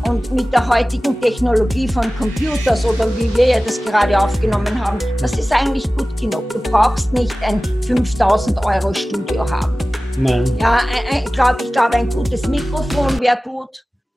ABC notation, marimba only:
X:1
M:4/4
L:1/16
Q:"Swing 16ths" 1/4=91
K:Bm
V:1 name="Marimba"
z16 | z2 B z3 A z B3 z3 B z | z2 A z3 B z A3 z3 F z | z2 B z3 A z B3 z3 B z |
z2 A z3 ^A z F z2 E F z F z |]